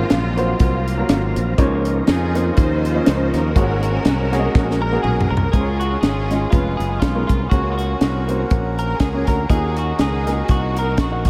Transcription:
Already playing: grand piano G#2, tonewheel organ F#3 C4 A#4 F5, string section A#3 C4 F4
0.10 fingered electric bass A#1, snare, closed hi-hat
0.37 grand piano A#3 F4 F#4 C5, closed hi-hat
0.59 fingered electric bass C2, string section A#3 C4 F4, kick, closed hi-hat
0.87 closed hi-hat
0.97 grand piano F#3 A#3 F4 A#4
1.09 fingered electric bass G#1, snare, closed hi-hat
1.36 fingered electric bass A#1, closed hi-hat
1.57 fingered electric bass C#2, grand piano C#3 A#3 D#4 F4 C#5, tonewheel organ F3 C#4 D#4 A#4, kick, closed hi-hat
1.85 closed hi-hat
2.07 fingered electric bass F2, string section D#4 F4 G#4, snare, closed hi-hat
2.34 grand piano A#3 D#4 F4 C5, snare, closed hi-hat
2.56 fingered electric bass D#2, string section D#4 F4 C5, kick, closed hi-hat
2.85 closed hi-hat
2.95 grand piano A#3 C#4 D#4 F4
3.06 fingered electric bass C#2, snare, closed hi-hat
3.34 fingered electric bass D#2, string section C#4 F#4 A#4, snare, closed hi-hat
3.55 fingered electric bass G#1, grand piano G#2 A#3 F#4 G#4 C#5, tonewheel organ G#3 C#4 F#4 A#4, kick, closed hi-hat
3.83 closed hi-hat
4.05 fingered electric bass C2, snare, closed hi-hat
4.32 grand piano A#3 F#4 G#4 C#5, snare, closed hi-hat
4.39 grand piano D#5
4.55 fingered electric bass A#1, kick, snare
4.71 snare
4.82 clean electric guitar A#4, string section A#4
4.92 grand piano A#3 F#4 G#4 A#4
5.03 fingered electric bass B1, clean electric guitar G#4, string section G#4, mid tom
5.21 floor tom
5.31 fingered electric bass C2, clean electric guitar A#4, string section A#4
5.37 floor tom
5.52 fingered electric bass C#2, grand piano C#3 G#3 C#4 F4 C5, string section C#4 F4 G#4, accordion C#4 G#4 F5 G#5, clean electric guitar G#4, kick, closed hi-hat
5.61 grand piano C#5
5.80 clean electric guitar F#4, string section F#4, closed hi-hat
6.01 fingered electric bass G#1, string section C#4 F4 G#4, clean electric guitar G#4, snare, closed hi-hat
6.30 grand piano G#3 C#4 F4 D#5, snare, closed hi-hat
6.50 fingered electric bass F1, grand piano G#3 C#4 F4 B4, string section G#3 B3 F4, clean electric guitar F4, accordion B4 F5, kick, closed hi-hat
6.77 fingered electric bass F#1, clean electric guitar G#4, string section G#4, closed hi-hat
7.00 fingered electric bass B1, clean electric guitar F4, string section F4, kick, snare, closed hi-hat
7.15 grand piano G#3 C#4 F4 A#4
7.27 fingered electric bass C2, clean electric guitar F4, string section F4, kick, closed hi-hat
7.50 fingered electric bass C#2, grand piano C#3 A#3 C#4 F#4 C#5, string section A#3 C#4 F#4, clean electric guitar F#4, accordion A#4 F#5 A#5, kick, closed hi-hat
7.72 clean electric guitar F4
7.78 string section A#3 C#4 F#4, clean electric guitar F#4, closed hi-hat
8.01 fingered electric bass C2, snare, closed hi-hat
8.28 grand piano A#3 C#4 F#4 C5, closed hi-hat
8.50 fingered electric bass A#1, kick, closed hi-hat
8.78 string section A#4, clean electric guitar A#4, closed hi-hat
8.99 fingered electric bass C#2, clean electric guitar G#4, string section G#4, kick, snare, closed hi-hat
9.14 grand piano A#3 C#4 F#4 C#5
9.27 fingered electric bass D2, string section A#4, clean electric guitar A#4, kick, snare, closed hi-hat
9.49 fingered electric bass D#2, grand piano D#3 A#3 D#4 F4 D#5, string section D#4 G#4, clean electric guitar G#4, accordion D#5, kick, closed hi-hat
9.56 grand piano F#4
9.76 string section F#4, clean electric guitar F#4, closed hi-hat
9.98 fingered electric bass C#2, string section D#4 G#4, clean electric guitar G#4, snare, closed hi-hat
10.26 grand piano A#3 D#4 F4 A#4, snare, closed hi-hat
10.33 grand piano F#4
10.48 fingered electric bass C2, string section A#3 D#4 F#4, clean electric guitar F#4, kick, closed hi-hat
10.76 string section A#4, clean electric guitar A#4, closed hi-hat
10.97 fingered electric bass A#1, string section F#4, clean electric guitar F#4, kick, snare, closed hi-hat
11.11 grand piano A#3 D#4 F#4 F#5
11.25 string section F#4, kick, snare, closed hi-hat

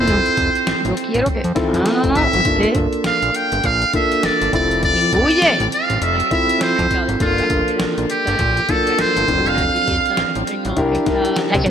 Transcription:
Already playing: analog synth bass F1, grand piano C4 E4 F4 A4, muted trumpet C5
0.08 kick, closed hi-hat
0.26 closed hi-hat
0.37 analog synth bass F1, kick, closed hi-hat
0.55 closed hi-hat
0.67 analog synth bass A1, snare, closed hi-hat
0.85 analog synth bass A1, closed hi-hat
0.97 closed hi-hat
1.14 analog synth bass A1, closed hi-hat
1.26 kick, closed hi-hat
1.44 analog synth bass F2, closed hi-hat
1.55 grand piano C4 E4 F4 A4, kick, snare, closed hi-hat
1.74 analog synth bass F2, closed hi-hat
1.86 snare, closed hi-hat
2.04 analog synth bass F1, kick, closed hi-hat
2.15 analog synth bass A1, muted trumpet E5, kick, closed hi-hat
2.33 analog synth bass G#1, closed hi-hat
2.45 analog synth bass G1, grand piano A#3 D4 F4 A4, kick, closed hi-hat
2.63 closed hi-hat
2.75 analog synth bass G1, kick, closed hi-hat
2.93 closed hi-hat
3.04 analog synth bass A#1, muted trumpet F5, snare, closed hi-hat
3.22 analog synth bass A#1, closed hi-hat
3.34 muted trumpet G5, closed hi-hat
3.52 analog synth bass G1, closed hi-hat
3.64 analog synth bass A#1, muted trumpet F5, kick, closed hi-hat
3.82 closed hi-hat
3.93 grand piano A#3 D4 F4 A4, muted trumpet E5, kick, closed hi-hat
4.12 closed hi-hat
4.23 analog synth bass G1, muted trumpet D5, snare, closed hi-hat
4.42 analog synth bass G1, closed hi-hat
4.53 analog synth bass F1, grand piano C4 E4 F4 A4, muted trumpet D5, kick, closed hi-hat
4.71 closed hi-hat
4.83 muted trumpet D5, kick, closed hi-hat
5.01 closed hi-hat
5.13 analog synth bass F1, muted trumpet D5, kick, closed hi-hat
5.30 closed hi-hat
5.42 analog synth bass A1, snare, closed hi-hat
5.60 analog synth bass A1, closed hi-hat
5.72 muted trumpet F5, closed hi-hat
5.90 analog synth bass A1, closed hi-hat
6.02 analog synth bass F1, muted trumpet E5, closed hi-hat
6.20 closed hi-hat
6.31 grand piano C4 E4 F4 A4, muted trumpet E5, kick, closed hi-hat
6.49 closed hi-hat
6.61 muted trumpet C5, snare, closed hi-hat
6.79 analog synth bass F2, kick, closed hi-hat
6.91 kick, closed hi-hat
7.09 analog synth bass G#1, closed hi-hat
7.20 analog synth bass G1, grand piano A#3 D4 F4 A4, muted trumpet F4, kick, closed hi-hat
7.38 closed hi-hat
7.50 analog synth bass G1, kick, closed hi-hat
7.68 closed hi-hat
7.80 analog synth bass A#1, snare, closed hi-hat
7.98 analog synth bass A#1, closed hi-hat
8.10 muted trumpet G4, closed hi-hat
8.27 analog synth bass G1, closed hi-hat
8.39 analog synth bass A#1, kick, closed hi-hat
8.57 closed hi-hat
8.69 grand piano A#3 D4 F4 A4, muted trumpet A4, kick, closed hi-hat
8.87 closed hi-hat
8.99 analog synth bass G1, muted trumpet C5, snare, closed hi-hat
9.17 analog synth bass G1, closed hi-hat
9.28 analog synth bass F1, grand piano C4 D4 F4 A4, kick, closed hi-hat
9.46 muted trumpet F5, closed hi-hat
9.58 kick, closed hi-hat
9.76 closed hi-hat
9.88 analog synth bass F1, kick, closed hi-hat
10.06 closed hi-hat
10.17 analog synth bass A1, snare, closed hi-hat
10.35 analog synth bass A1, closed hi-hat
10.47 closed hi-hat
10.65 analog synth bass A1, closed hi-hat
10.76 analog synth bass C2, grand piano D4 E4 G4 A#4, kick, closed hi-hat
10.95 closed hi-hat
11.06 grand piano D4 E4 G4 A#4, kick, snare, closed hi-hat
11.25 closed hi-hat
11.36 snare, closed hi-hat
11.54 analog synth bass C3, kick, closed hi-hat

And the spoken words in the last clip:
no. Yo quiero que. No, no, no, no. Usted. Inguye. Hasta en el supermercado es que yo voy a escoger la manzana que no tenga ninguna grieta. Ay, no, está. La que